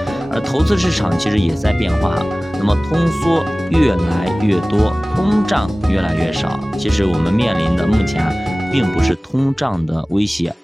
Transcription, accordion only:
0.07 C#5
0.32 C#5
1.65 F5
1.90 D5
2.17 C#5
2.41 C#5
2.68 B4
2.94 C#5
3.74 B4
4.26 A#4
4.51 F#4
5.83 D#5
6.35 C#5
6.60 C#5
6.87 B4
7.39 C#5
7.92 F5
8.17 F#5

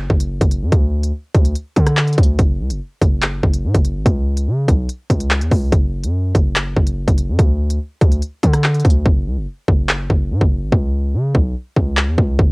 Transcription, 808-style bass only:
0.10 F#1
0.41 F#1
0.62 F#2
0.72 D2
1.35 D2
1.76 D3
2.18 D2
2.39 F#1
2.60 C#2
2.70 F#1
3.01 F#1
3.43 F#1
3.64 A2
3.74 F#1
3.95 G#1
4.06 C#2
4.47 C#3
4.68 B1
5.10 C#2
5.41 E2
5.51 C#2
5.72 F#1
6.04 F#2
6.35 F#1
6.77 F#1
7.08 F#1
7.29 F#2
7.39 D2
8.01 D2
8.43 D3
8.85 D2
9.06 F#1
9.26 C#2
9.37 F#1
9.68 F#1
10.10 F#1
10.31 A2
10.41 F#1
10.62 G#1
10.72 C#2
11.14 C#3
11.35 B1
11.77 C#2
12.08 E2
12.18 C#2
12.39 F#1

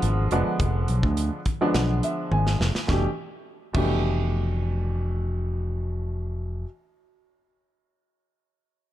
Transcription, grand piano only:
Already playing: D3 F3 G#3 B3 F4
0.32 D3 F3 G#3 B3 D4
1.61 D3 F3 G#3 B3 D4
2.04 E5
2.32 G#5
2.87 B2 E3 A3 D4
2.92 G4
3.73 B2 E3 A3 D4 G4

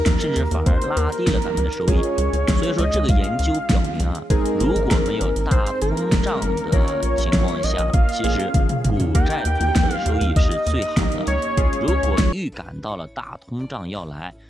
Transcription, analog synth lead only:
Already playing: A#4
0.67 C5
0.97 A#4
1.88 C#5
2.79 D#5
3.09 F5
4.30 A#4
5.52 C5
5.82 A#4
6.73 C#5
7.64 D#5
7.94 F5
9.15 G5
9.95 F5
10.36 D#5
11.28 C#5
11.88 C#5

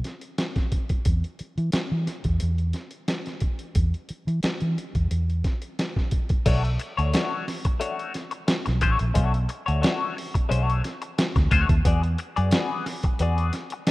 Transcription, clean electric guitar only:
6.46 A3 D4 F#4 C#5
6.64 muted clean electric guitar stroke
6.80 muted clean electric guitar stroke
6.97 A3 D4 F#4 C#5
7.13 A3 D4 F#4 C#5
7.47 muted clean electric guitar stroke
7.65 muted clean electric guitar stroke
7.80 A3 D4 F#4 C#5
8.15 muted clean electric guitar stroke
8.31 muted clean electric guitar stroke
8.47 muted clean electric guitar stroke
8.66 muted clean electric guitar stroke
8.81 A3 D4 F#4 C#5
8.99 muted clean electric guitar stroke
9.14 A3 D4 F#4 C#5
9.33 muted clean electric guitar stroke
9.49 muted clean electric guitar stroke
9.66 A3 D4 F#4 C#5
9.81 A3 D4 F#4 C#5
10.16 muted clean electric guitar stroke
10.34 muted clean electric guitar stroke
10.49 G#3 C#4 F4 C5
10.62 A3 D4 F#4 C#5
10.83 muted clean electric guitar stroke
11.02 muted clean electric guitar stroke
11.18 muted clean electric guitar stroke
11.36 muted clean electric guitar stroke
11.51 A3 D4 F#4 C#5
11.69 muted clean electric guitar stroke
11.85 B3 F#4 G#4 D5
12.03 muted clean electric guitar stroke
12.19 muted clean electric guitar stroke
12.36 B3 F#4 G#4 D5
12.53 B3 F#4 G#4 D5
12.86 muted clean electric guitar stroke
13.04 muted clean electric guitar stroke
13.21 B3 F#4 G#4 D5
13.54 muted clean electric guitar stroke
13.72 muted clean electric guitar stroke
13.87 muted clean electric guitar stroke

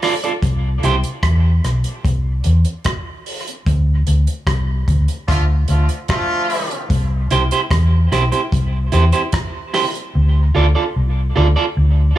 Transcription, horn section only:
5.27 D3 F3 A3 F4
5.69 D3 F3 A3 F4
6.09 D3 F3 A3 F4

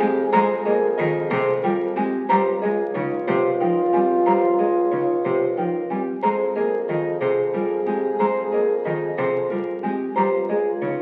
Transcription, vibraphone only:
0.00 C4
0.32 G#4
0.65 A#4
0.98 F4
1.30 G#4
1.63 F4
1.96 C4
2.29 G4
2.62 G#4
2.95 D#4
3.27 G4
3.60 D#4
3.93 C4
4.26 G4
4.58 G#4
4.91 D#4
5.24 G4
5.57 D#4
5.90 C4
6.23 G#4
6.55 A#4
6.88 F4
7.21 G#4
7.54 F4
7.86 C4
8.19 G#4
8.52 A#4
8.85 F4
9.17 G#4
9.50 F4
9.83 C4
10.16 G4
10.48 G#4
10.81 D#4

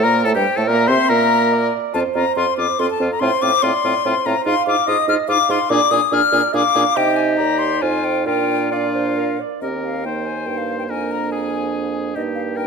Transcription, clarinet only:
Already playing: C5
0.68 E5
1.53 D5
1.95 C5
2.79 A4
3.21 C5
3.63 D5
4.05 C5
4.47 F5
4.87 D#5
5.28 F5
5.70 D5
6.11 D5
6.54 F5
6.96 D#5
7.39 D5
7.82 C5
8.26 A#4
8.71 D5
8.94 C5
9.17 A#4
9.40 D5
9.62 G4
10.05 D#4
10.47 D#4
10.89 D4
12.16 D#4
12.57 D#4

